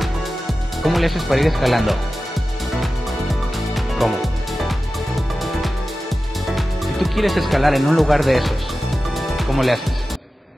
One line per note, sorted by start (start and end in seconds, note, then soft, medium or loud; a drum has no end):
0.00 0.20 E1 loud
0.00 0.13 E3 medium
0.00 10.15 E4 medium
0.00 0.13 E4 medium
0.00 0.13 F#4 medium
0.00 10.15 A4 medium
0.00 0.13 A4 medium
0.00 0.26 C#5 medium
0.00 4.25 F#5 medium
0.00 0.13 F#5 loud
0.00 kick loud
0.00 snare loud
0.00 clap loud
0.00 closed hi-hat medium
0.00 shaker soft
0.14 0.24 E3 medium
0.14 0.24 E4 medium
0.14 0.24 F#4 medium
0.14 0.24 A4 medium
0.14 0.24 C#5 loud
0.14 closed hi-hat soft
0.14 shaker soft
0.25 closed hi-hat medium
0.25 open hi-hat loud
0.25 shaker medium
0.38 snare soft
0.38 closed hi-hat soft
0.38 shaker soft
0.49 0.65 E1 loud
0.49 kick loud
0.49 closed hi-hat medium
0.49 shaker soft
0.61 snare soft
0.61 closed hi-hat soft
0.72 0.81 E1 loud
0.72 closed hi-hat medium
0.72 open hi-hat loud
0.72 shaker medium
0.85 1.13 E1 medium
0.85 0.98 E3 medium
0.85 0.98 E4 medium
0.85 0.98 G4 medium
0.85 0.98 B4 medium
0.85 0.98 D5 loud
0.85 snare soft
0.85 closed hi-hat soft
0.85 shaker soft
0.96 kick loud
0.96 snare loud
0.96 clap loud
0.96 closed hi-hat medium
0.96 shaker soft
1.08 snare medium
1.08 closed hi-hat soft
1.08 shaker soft
1.14 5.88 D5 medium
1.19 1.28 E1 loud
1.19 closed hi-hat medium
1.19 open hi-hat loud
1.19 high woodblock medium
1.19 shaker medium
1.32 1.72 B1 medium
1.32 snare soft
1.32 closed hi-hat soft
1.32 shaker soft
1.43 1.52 E3 medium
1.43 1.52 E4 medium
1.43 1.52 G4 medium
1.43 1.52 B4 medium
1.43 1.52 D5 medium
1.43 kick loud
1.43 closed hi-hat medium
1.43 shaker soft
1.55 1.64 E3 loud
1.55 1.64 E4 medium
1.55 1.64 G4 medium
1.55 1.64 B4 medium
1.55 1.64 D5 loud
1.55 closed hi-hat soft
1.55 high woodblock medium
1.55 shaker soft
1.66 1.76 E3 medium
1.66 1.76 E4 medium
1.66 1.76 G4 medium
1.66 1.76 B4 medium
1.66 1.76 D5 loud
1.66 closed hi-hat medium
1.66 open hi-hat loud
1.66 shaker medium
1.78 1.86 D1 loud
1.78 1.88 E3 medium
1.78 1.88 E4 medium
1.78 1.88 G4 medium
1.78 1.88 B4 medium
1.78 1.88 D5 medium
1.78 closed hi-hat soft
1.78 shaker soft
1.89 2.04 E3 medium
1.89 2.04 E4 medium
1.89 2.04 G4 medium
1.89 2.04 B4 medium
1.89 2.04 D5 loud
1.89 kick loud
1.89 snare loud
1.89 clap loud
1.89 closed hi-hat medium
1.89 shaker soft
2.02 closed hi-hat soft
2.02 shaker soft
2.13 closed hi-hat medium
2.13 open hi-hat loud
2.13 shaker medium
2.25 snare medium
2.25 closed hi-hat soft
2.25 shaker soft
2.36 kick loud
2.36 closed hi-hat medium
2.36 open hi-hat medium
2.36 shaker soft
2.49 snare soft
2.49 closed hi-hat soft
2.49 shaker soft
2.60 2.68 B1 loud
2.60 closed hi-hat medium
2.60 open hi-hat loud
2.60 shaker medium
2.72 3.01 B1 medium
2.72 3.27 B3 medium
2.72 3.27 F#4 medium
2.72 3.28 A4 medium
2.72 3.28 B4 medium
2.72 3.27 E5 loud
2.72 closed hi-hat soft
2.72 shaker soft
2.83 kick loud
2.83 snare loud
2.83 clap loud
2.83 closed hi-hat medium
2.83 shaker soft
2.96 closed hi-hat soft
2.96 shaker soft
3.07 3.15 B1 loud
3.07 closed hi-hat medium
3.07 open hi-hat loud
3.07 high woodblock medium
3.07 shaker medium
3.19 3.48 F#1 medium
3.19 closed hi-hat soft
3.19 shaker soft
3.30 3.44 B3 medium
3.30 3.44 F#4 medium
3.30 3.44 A4 medium
3.30 3.44 B4 medium
3.30 3.44 D5 loud
3.30 kick loud
3.30 closed hi-hat medium
3.30 shaker soft
3.43 closed hi-hat soft
3.43 high woodblock medium
3.43 shaker soft
3.54 4.06 A1 loud
3.54 snare medium
3.54 clap medium
3.54 closed hi-hat medium
3.54 open hi-hat loud
3.54 shaker medium
3.66 closed hi-hat soft
3.66 shaker soft
3.77 3.86 B3 medium
3.77 3.86 F#4 medium
3.77 3.86 A4 medium
3.77 3.86 B4 medium
3.77 3.86 F#5 medium
3.77 kick loud
3.77 snare loud
3.77 clap loud
3.77 closed hi-hat medium
3.77 shaker soft
3.89 3.99 B3 loud
3.89 3.99 F#4 medium
3.89 3.99 A4 medium
3.89 3.99 B4 medium
3.89 3.99 C#5 loud
3.89 closed hi-hat soft
3.89 shaker soft
4.00 4.22 F#4 medium
4.00 4.22 A4 medium
4.00 4.22 B4 medium
4.00 4.22 F#5 loud
4.00 closed hi-hat medium
4.00 open hi-hat loud
4.00 shaker medium
4.13 snare soft
4.13 closed hi-hat soft
4.13 shaker soft
4.24 4.40 E1 loud
4.24 10.15 A5 medium
4.24 kick loud
4.24 closed hi-hat medium
4.24 shaker soft
4.36 snare soft
4.36 closed hi-hat soft
4.47 4.56 E1 loud
4.47 closed hi-hat medium
4.47 open hi-hat loud
4.47 shaker medium
4.60 4.88 E1 medium
4.60 4.73 E3 loud
4.60 4.73 E4 medium
4.60 4.73 G4 medium
4.60 4.73 B4 medium
4.60 4.73 D5 loud
4.60 snare soft
4.60 closed hi-hat soft
4.60 shaker soft
4.71 kick loud
4.71 snare loud
4.71 clap loud
4.71 closed hi-hat medium
4.71 shaker soft
4.83 snare medium
4.83 closed hi-hat soft
4.83 shaker soft
4.94 5.03 E1 loud
4.94 closed hi-hat medium
4.94 open hi-hat loud
4.94 high woodblock medium
4.94 shaker medium
5.07 5.47 B1 medium
5.07 snare soft
5.07 closed hi-hat soft
5.07 shaker soft
5.18 5.27 E3 medium
5.18 5.27 E4 medium
5.18 5.27 G4 medium
5.18 5.27 B4 medium
5.18 5.27 D5 medium
5.18 kick loud
5.18 closed hi-hat medium
5.18 shaker soft
5.30 5.39 E3 loud
5.30 5.39 E4 medium
5.30 5.39 G4 medium
5.30 5.39 B4 medium
5.30 5.39 D5 loud
5.30 closed hi-hat soft
5.30 high woodblock medium
5.30 shaker soft
5.41 5.51 E3 medium
5.41 5.50 E4 medium
5.41 5.50 G4 medium
5.41 5.51 B4 medium
5.41 5.51 D5 loud
5.41 closed hi-hat medium
5.41 open hi-hat loud
5.41 shaker medium
5.53 5.61 D1 loud
5.53 5.63 E3 medium
5.53 5.63 E4 medium
5.53 5.63 G4 medium
5.53 5.63 B4 medium
5.53 5.63 D5 medium
5.53 closed hi-hat soft
5.53 shaker soft
5.65 5.79 F#3 loud
5.65 5.79 E4 medium
5.65 5.79 G4 medium
5.65 5.79 B4 medium
5.65 5.79 D5 loud
5.65 kick loud
5.65 snare loud
5.65 clap loud
5.65 closed hi-hat medium
5.65 shaker soft
5.77 closed hi-hat soft
5.77 shaker soft
5.88 closed hi-hat medium
5.88 open hi-hat loud
5.88 shaker medium
6.00 snare medium
6.00 closed hi-hat soft
6.00 shaker soft
6.06 7.76 C#5 medium
6.11 kick loud
6.11 closed hi-hat loud
6.11 open hi-hat medium
6.11 shaker soft
6.24 snare soft
6.24 closed hi-hat soft
6.35 6.43 F#1 loud
6.35 closed hi-hat medium
6.35 open hi-hat loud
6.35 shaker medium
6.47 6.76 F#1 medium
6.47 7.03 F#3 medium
6.47 7.03 E4 medium
6.47 7.03 F#4 medium
6.47 7.03 A4 medium
6.47 7.03 E5 loud
6.47 closed hi-hat soft
6.47 shaker soft
6.58 kick loud
6.58 snare loud
6.58 clap loud
6.58 closed hi-hat medium
6.58 shaker soft
6.71 closed hi-hat soft
6.71 shaker soft
6.82 6.90 F#1 loud
6.82 closed hi-hat medium
6.82 open hi-hat loud
6.82 high woodblock medium
6.82 shaker medium
6.94 7.23 C#2 medium
6.94 closed hi-hat soft
6.94 shaker soft
7.05 7.19 F#3 medium
7.05 7.19 E4 medium
7.05 7.19 F#4 medium
7.05 7.19 A4 medium
7.05 7.19 C#5 loud
7.05 kick loud
7.05 closed hi-hat medium
7.05 shaker soft
7.18 closed hi-hat soft
7.18 high woodblock medium
7.18 shaker soft
7.29 7.70 E1 loud
7.29 7.39 F#3 loud
7.29 7.39 E4 medium
7.29 7.39 F#4 medium
7.29 7.39 A4 medium
7.29 7.39 C#5 loud
7.29 snare medium
7.29 closed hi-hat medium
7.29 open hi-hat loud
7.29 shaker medium
7.41 7.50 F#3 medium
7.41 7.50 E4 medium
7.41 7.50 F#4 medium
7.41 7.50 A4 medium
7.41 7.50 B4 medium
7.41 closed hi-hat soft
7.41 shaker soft
7.52 7.62 E3 medium
7.52 7.63 E4 medium
7.52 7.63 F#4 medium
7.52 7.63 A4 medium
7.52 7.63 F#5 loud
7.52 kick loud
7.52 snare loud
7.52 clap loud
7.52 closed hi-hat medium
7.52 shaker soft
7.64 7.74 E3 medium
7.64 7.74 E4 medium
7.64 7.74 F#4 medium
7.64 7.74 A4 medium
7.64 7.74 C#5 loud
7.64 closed hi-hat soft
7.64 shaker soft
7.75 closed hi-hat medium
7.75 open hi-hat loud
7.75 shaker medium
7.88 snare soft
7.88 closed hi-hat soft
7.88 shaker soft
7.99 8.15 E1 loud
7.99 kick loud
7.99 closed hi-hat medium
7.99 shaker soft
8.11 snare soft
8.11 closed hi-hat soft
8.22 8.31 E1 loud
8.22 closed hi-hat medium
8.22 open hi-hat loud
8.22 shaker medium
8.35 8.63 E1 medium
8.35 8.48 E3 loud
8.35 8.48 E4 medium
8.35 8.48 G4 medium
8.35 8.48 B4 medium
8.35 8.48 D5 loud
8.35 10.15 D5 medium
8.35 snare soft
8.35 closed hi-hat soft
8.35 shaker soft
8.46 kick loud
8.46 snare loud
8.46 clap loud
8.46 closed hi-hat medium
8.46 shaker soft
8.58 snare medium
8.58 closed hi-hat soft
8.58 shaker soft
8.69 8.78 E1 loud
8.69 closed hi-hat medium
8.69 open hi-hat loud
8.69 high woodblock medium
8.69 shaker medium
8.82 9.22 B1 medium
8.82 snare soft
8.82 closed hi-hat soft
8.82 shaker soft
8.93 9.02 E3 medium
8.93 9.02 E4 medium
8.93 9.02 G4 medium
8.93 9.02 B4 medium
8.93 9.02 D5 medium
8.93 kick loud
8.93 closed hi-hat loud
8.93 closed hi-hat medium
8.93 shaker soft
9.05 9.14 E3 loud
9.05 9.14 E4 medium
9.05 9.14 G4 medium
9.05 9.14 B4 medium
9.05 9.14 D5 loud
9.05 closed hi-hat soft
9.05 high woodblock medium
9.05 shaker soft
9.16 9.26 E3 medium
9.16 9.26 E4 medium
9.16 9.26 G4 medium
9.16 9.26 B4 medium
9.16 9.26 D5 loud
9.16 closed hi-hat medium
9.16 open hi-hat loud
9.16 shaker medium
9.28 9.36 D1 loud
9.28 9.38 E3 medium
9.28 9.38 E4 medium
9.28 9.38 G4 medium
9.28 9.38 B4 medium
9.28 9.38 D5 medium
9.28 closed hi-hat soft
9.28 shaker soft
9.39 9.54 E3 loud
9.39 9.54 E4 medium
9.39 9.54 G4 medium
9.39 9.54 B4 medium
9.39 9.54 D5 loud
9.39 kick loud
9.39 snare loud
9.39 clap loud
9.39 closed hi-hat medium
9.39 closed hi-hat loud
9.39 shaker soft
9.52 closed hi-hat soft
9.52 shaker soft
9.63 closed hi-hat medium
9.63 open hi-hat loud
9.63 shaker medium
9.75 snare medium
9.75 closed hi-hat soft
9.75 shaker soft
9.86 kick loud
9.86 closed hi-hat loud
9.86 open hi-hat medium
9.86 shaker soft
9.99 snare soft
9.99 closed hi-hat soft
10.10 10.15 B1 loud
10.10 closed hi-hat medium
10.10 open hi-hat loud
10.10 shaker medium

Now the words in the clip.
¿Cómo le haces para ir escalando? ¿Cómo? Si tú quieres escalar en un lugar de esos, ¿cómo le haces?